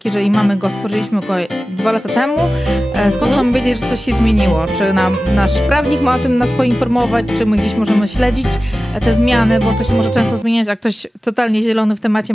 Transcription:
X:1
M:4/4
L:1/8
Q:"Swing" 1/4=208
K:C
V:1 name="Steel-string acoustic guitar"
z8 | z6 d2 | B2 c2 d c2 _B- | _B4- B z c2 |
A2 B c2 d2 e | B6- B z | z8 | z6 d2 |
B c A B c4 |]
V:2 name="Steel-string acoustic guitar"
[C,G,B,EG] z [C,G,B,EG] z [C,G,B,EG] z [C,G,B,EG] z | [F,CDA] z [F,CDA] z [F,CDA] z [F,CDA] z | [C,G,B,EG] z [C,G,B,EG] z [C,G,B,EG] z [C,G,B,EG] z | [D,F,_B,DG] z [D,F,B,DG] z [C,G,B,EG] z [C,G,B,EG] z |
[F,CEA] z [F,CEA] z [F,CEA] z [F,CEA] z | [E,B,D^G] z [E,B,DG] z [E,B,DG] z [E,B,DG] z | [E,G,CEA] z [E,G,CEA] z [E,G,CEA] z [E,G,CEA] z | [D,F,B,DG] z [D,F,B,DG] z [D,F,B,DG] z [D,F,B,DG] z |
[C,G,B,EG] z [C,G,B,EG] z [C,G,B,EG] z [C,G,B,EG] z |]
V:3 name="Upright bass" clef=bass
z8 | z8 | C,,4 G,,,4 | G,,,4 C,,4 |
F,,4 C,,4 | E,,4 B,,,4 | A,,,4 E,,4 | G,,,2 G,,,2 A,,,2 B,,,2 |
C,,4 G,,4 |]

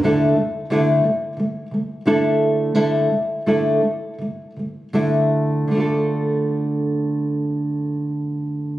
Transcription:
X:1
M:4/4
L:1/8
Q:"Swing 16ths" 1/4=82
K:Dm
V:1 name="Nylon-string guitar"
[D,A,DEA] [D,A,] [D,A,DEA] [D,A,] [D,A,] [D,A,] [D,A,DEA]2 | [D,A,DEA] [D,A,] [D,A,DEA] [D,A,] [D,A,] [D,A,] [D,A,DEA]2 | [D,A,DFA]8 |]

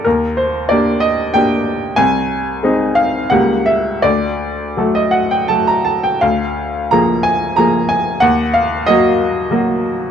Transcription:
X:1
M:3/4
L:1/16
Q:1/4=91
K:Dphr
V:1 name="Upright piano"
B2 c2 d2 e2 g4 | _a6 f2 ^f2 =e2 | d4- d e ^f g a b a g | [K:Ebm] f4 b2 a2 b2 a2 |
g2 f2 e6 z2 |]
V:2 name="Upright piano"
E,,4 [B,DG]4 [B,DG]4 | C,,4 [_A,CE]4 [^C,,G,^A,G]4 | D,,4 [^F,A,A]4 [F,A,A]4 | [K:Ebm] =D,,4 [F,B,A]4 [F,B,A]4 |
E,,4 [G,B,G]4 [G,B,G]4 |]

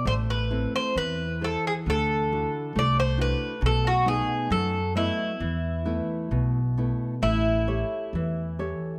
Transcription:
X:1
M:2/4
L:1/16
Q:1/4=67
K:Ephr
V:1 name="Bouzouki"
c B2 c B2 A ^G | A4 d c B2 | A ^F ^G2 A2 E2- | E6 z2 |
E8 |]
V:2 name="Nylon-string guitar"
A,2 [CEA]2 E,2 [EAc]2 | D,2 [DE^F]2 A,2 [DEF]2 | B,,2 [A,B,^D]2 ^F,2 [A,B,^d]2 | E,2 [A,B,E]2 B,,2 [A,B,E]2 |
A,2 [GA^c]2 E,2 [GAc]2 |]
V:3 name="Upright bass" clef=bass
A,,,4 E,,4 | D,,4 C,,4 | B,,,4 ^F,,4 | E,,4 B,,,4 |
A,,,4 E,,4 |]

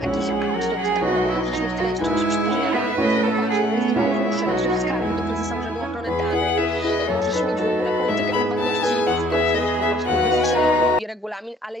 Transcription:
X:1
M:2/4
L:1/16
Q:1/4=120
K:B
V:1 name="Violin"
f8 | d8 | [K:E] g4 f2 e2 | d2 c2 f4 |
e4 d4 | g6 z2 | B2 f2 e2 d2 | c2 B2 A2 B2 |
e2 b2 a2 g2 | f2 e2 d2 e2 | [K:B] f3 g a4 |]
V:2 name="Cello"
E2 G2 A2 G2 | F2 E2 D2 F2 | [K:E] E6 B2- | B2 A2 G2 B,2 |
C2 E2 F2 D2 | E6 z2 | G4 B4 | A4 F4 |
E4 E4- | E4 G4 | [K:B] F4 D2 F2 |]
V:3 name="Grand piano"
[A,,,CFc]8 | [B,,,DFB]8 | [K:E] [G,,EGB]8 | [A,,CFc]8 |
[^A,,EFc]4 [B,,,DFB]4 | [E,,EGB]8 | E,,2 [EGB]2 [EGB]2 [EGB]2 | F,,2 [DAB]2 [DAB]2 [DAB]2 |
G,,2 [B,GB]2 [B,GB]2 [B,GB]2 | E,,2 [B,GB]2 [B,GB]2 [B,GB]2 | [K:B] D,,2 [B,Fd]2 [B,Fd]2 [B,Fd]2 |]
V:4 name="Viola"
G,4 F,4- | F,4 F,4 | [K:E] G,4 C2 B,2 | A,8 |
G,4 F,4 | G,4 B,2 C2 | G8 | A8 |
G8- | G8 | [K:B] B8 |]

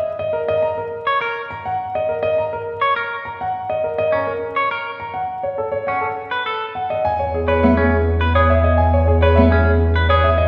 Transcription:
X:1
M:3/4
L:1/16
Q:1/4=103
K:D#phr
V:1 name="Grand piano"
z d A d a A z4 a f | z d A d a A z4 a f | z d A d a A z4 a f | z c =A c f A z4 f d |
[K:E] g c G c e G z3 c e d | g c G c e G z3 c e d |]
V:2 name="Clean electric guitar"
z6 z c A z3 | z6 z c A z3 | z4 C z2 c A z3 | z4 C z2 B =A z3 |
[K:E] z3 B z C z2 B G z2 | z3 B z C z2 B G z2 |]
V:3 name="Cello"
z12 | z12 | z12 | z12 |
[K:E] z4 B, z6 z | z4 B, z6 z |]
V:4 name="Double bass section" clef=bass
z12 | z12 | z12 | z12 |
[K:E] E,,12- | E,,12 |]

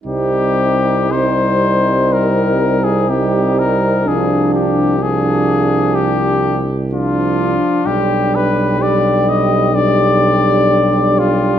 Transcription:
X:1
M:4/4
L:1/16
Q:1/4=63
K:Cm
V:1 name="Cornet"
G4 c4 B3 A G2 B2 | A2 G2 A4 G3 z F4 | G2 =B2 d2 e2 d6 F2 |]
V:2 name="Flugelhorn"
E4 E8 E4 | D4 D6 z2 D4 | G4 G4 G8 |]
V:3 name="Euphonium"
C4 C8 C4 | D4 D6 z2 D4 | D4 D4 D8 |]
V:4 name="Trombone" clef=bass
G,4 G,8 G,4 | F,4 F,6 z2 F,4 | G,4 G,4 G,8 |]
V:5 name="Tuba" clef=bass
C,,16 | C,,12- C,,2 z2 | =B,,,16 |]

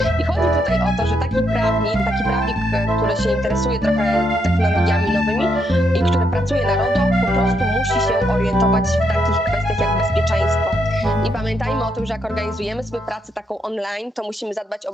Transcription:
X:1
M:4/4
L:1/8
Q:1/4=191
K:Ephr
V:1 name="Accordion"
e e d2 e ^g2 z | [K:Am] c e2 e f g2 a | a2 e d c2 z2 | d f2 f2 g2 a |
a2 e d c2 z2 | B d2 d2 f2 g | g2 e d B2 z2 | d e2 e f ^g g e |
e6 z2 | z8 | z8 |]
V:2 name="Accordion"
z2 [E^GB] z3 [EGB] z | [K:Am] z2 [EAc] z3 [EAc] z | z2 [EAc] z3 [EAB] z | z2 [FAd] z3 [FAd] z |
z2 [FAd] z3 [FAB] z | z2 [GBd] z3 [GBd] z | z2 [GBe] z3 [GBd] z | z2 [^GBe] z3 [GBe] z |
z2 [^GBe] z3 [GBd] z | z2 [Ace] z3 [Ace] z | z2 [Ace] z3 [Ace] z |]
V:3 name="Fingered electric bass" clef=bass
E,,,4 B,,,2 E,,,2 | [K:Am] A,,,4 C,,2 C,,2 | A,,,4 C,,2 C,,2 | D,,4 F,,2 F,,2 |
D,,4 F,,2 F,,2 | G,,,4 B,,,2 B,,,2 | G,,,4 B,,,2 B,,,2 | E,,,4 ^G,,,2 G,,,2 |
E,,,4 ^G,,,2 G,,,2 | A,,,4 C,,2 E,,2 | A,,,4 C,,2 E,,2 |]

